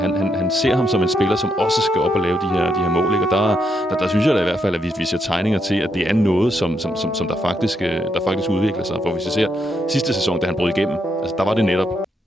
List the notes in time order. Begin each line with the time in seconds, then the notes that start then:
Already playing: D4
0.21 E4
0.67 F#4
1.14 G4
1.60 A4
2.06 G4
2.49 F#4
3.45 D#4
3.94 D#4
4.90 E4
5.41 G2
5.91 E2
6.83 A3
7.34 G3
7.58 E3
7.81 F#3
8.31 E3
8.76 F#3
9.25 D3
9.71 E3
10.14 F#3
10.58 G3
11.03 E3
11.48 F#3
11.95 G3